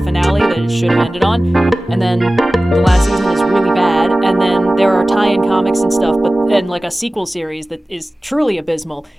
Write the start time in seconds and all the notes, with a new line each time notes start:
Already playing: D2
0.22 G4 A#4, closed hi-hat
0.40 A#3 D4 G4 A#4
0.56 A#2
0.89 C4 D4 F4 A#4
1.22 F2, cross-stick
1.55 C4 D4 F4 G#4
1.72 cross-stick
1.88 A#2
2.20 F4 A#4 G#5
2.37 C4 D4 F4 A#4 G5, cross-stick
2.54 F2 F5, cross-stick
2.71 A#4 D5
2.87 A#3 D4 G4 A#4, kick, crash